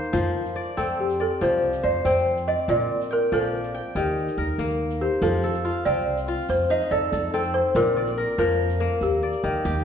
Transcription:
Already playing: D#3 A#3 A#4 C5
0.03 shaker
0.13 F2 F3, shaker
0.46 shaker
0.56 D5
0.77 F2 C4 A4, shaker
1.00 G4
1.10 shaker
1.20 A4 D5
1.41 C2 F3 C5, shaker
1.52 shaker
1.63 shaker
1.73 shaker
1.83 F2 C5 D5, shaker
2.05 F2 C4 C5, shaker
2.16 shaker
2.37 shaker
2.48 D5 D#5
2.58 shaker
2.68 A#1 A#2 D5, shaker
2.80 shaker
3.01 shaker
3.11 A#4 G5, shaker
3.32 A#1 F3 A4 D5, shaker
3.43 shaker
3.54 shaker
3.64 shaker
3.74 G5
3.95 D#2 D#3 G4, shaker
4.17 shaker
4.28 shaker
4.37 D#2 A#4, shaker
4.58 D#2 A#3, shaker
4.70 shaker
4.91 shaker
5.01 G4 C5
5.22 F2 F3 A4, shaker
5.33 shaker
5.44 A4, shaker
5.54 shaker
5.65 F4
5.85 C2 C4 F4 D5, shaker
6.17 shaker
6.28 F4
6.49 F2 C5, shaker
6.60 shaker
6.70 D#4 D#5
6.81 shaker
6.91 F2 A4 D5
7.12 F2 A4, shaker
7.34 C4 A4
7.44 shaker
7.54 C5
7.75 A#1 A#2 A#4, shaker
7.86 shaker
7.97 D5, shaker
8.07 shaker
8.18 A#4
8.38 F2 F3 A#4, shaker
8.70 shaker
8.80 A#3
9.01 D#2 G4, shaker
9.12 shaker
9.23 D5
9.33 shaker
9.44 D#2 D#3
9.65 D#2 G4, shaker

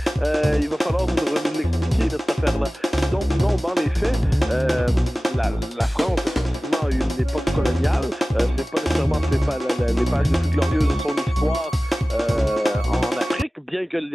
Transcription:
0.06 snare, open hi-hat
0.16 kick
0.25 open hi-hat
0.34 snare
0.43 C#2, kick, open hi-hat
0.53 snare
0.62 open hi-hat
0.71 snare
0.80 snare, open hi-hat
0.90 kick
0.99 B1, open hi-hat
1.08 snare
1.17 snare, open hi-hat
1.27 snare, open hi-hat
1.36 snare, open hi-hat
1.45 snare
1.54 open hi-hat
1.64 E2
1.73 open hi-hat
1.82 snare
1.91 B1, kick, open hi-hat
2.01 snare
2.10 open hi-hat
2.19 snare
2.29 snare, open hi-hat
2.38 kick
2.47 A1, snare, open hi-hat
2.65 open hi-hat
2.75 closed hi-hat
2.84 snare, open hi-hat
2.93 C#2, snare, open hi-hat
2.98 snare, open hi-hat
3.02 snare, open hi-hat
3.12 kick
3.21 open hi-hat
3.30 snare
3.40 B1, kick, open hi-hat
3.49 snare
3.58 open hi-hat
3.67 snare
3.77 snare, open hi-hat
3.86 kick
3.95 A1, open hi-hat
4.05 snare
4.14 open hi-hat
4.23 kick
4.32 D2, kick, open hi-hat
4.42 snare
4.51 open hi-hat
4.60 closed hi-hat
4.69 snare, open hi-hat
4.79 kick
4.88 B1, kick, open hi-hat
4.97 snare
5.06 open hi-hat
5.16 snare
5.25 snare, open hi-hat
5.34 kick
5.43 A1, open hi-hat
5.62 open hi-hat
5.71 closed hi-hat
5.80 kick, open hi-hat
5.99 snare, open hi-hat
6.08 kick
6.17 snare, open hi-hat
6.27 snare, open hi-hat
6.36 B1, snare, open hi-hat
6.45 snare
6.54 open hi-hat
6.64 snare
6.73 snare, open hi-hat
6.82 kick
6.91 A1, open hi-hat
7.01 snare
7.10 open hi-hat, swell
7.19 kick
7.28 open hi-hat
7.38 snare
7.47 F#1, snare, open hi-hat
7.56 kick
7.66 E2, snare, open hi-hat
7.75 snare
7.84 C#2 C#6, kick, open hi-hat
7.93 snare
8.03 open hi-hat
8.12 snare
8.21 snare, open hi-hat
8.30 kick
8.39 B1, snare, open hi-hat
8.58 open hi-hat
8.67 closed hi-hat
8.77 snare, open hi-hat
8.86 D#2, snare, open hi-hat
8.91 snare, open hi-hat
8.95 snare, open hi-hat
9.04 kick
9.14 open hi-hat
9.23 snare
9.32 C#2, kick, open hi-hat
9.42 snare
9.51 open hi-hat
9.60 snare
9.70 snare, open hi-hat
9.79 kick
9.88 B1, open hi-hat
9.97 snare
10.06 open hi-hat
10.16 kick
10.25 E2, kick, open hi-hat
10.34 snare
10.44 open hi-hat
10.53 closed hi-hat
10.62 snare, open hi-hat
10.71 kick
10.80 C#2, kick, open hi-hat
10.90 snare
10.99 open hi-hat
11.08 snare
11.17 snare, open hi-hat
11.27 kick
11.36 B1, open hi-hat
11.55 open hi-hat
11.64 closed hi-hat
11.73 kick, open hi-hat
11.92 snare, open hi-hat
12.01 kick
12.10 open hi-hat
12.19 snare
12.29 C#2, kick, open hi-hat
12.38 snare
12.47 open hi-hat
12.56 snare
12.66 snare, open hi-hat
12.75 kick
12.84 B1, open hi-hat
12.93 snare
13.03 snare, open hi-hat
13.12 snare, open hi-hat
13.21 snare, open hi-hat
13.30 snare

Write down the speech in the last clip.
Euh, il va falloir nous le- l'expliquer, là, cette affaire-là. Donc, non, dans les faits, euh, la, la France, effectivement, a eu une époque coloniale. Euh, c'est pas nécessairement c'est pas la- la- les pages les plus glorieuses de son histoire euh, en Afrique, bien que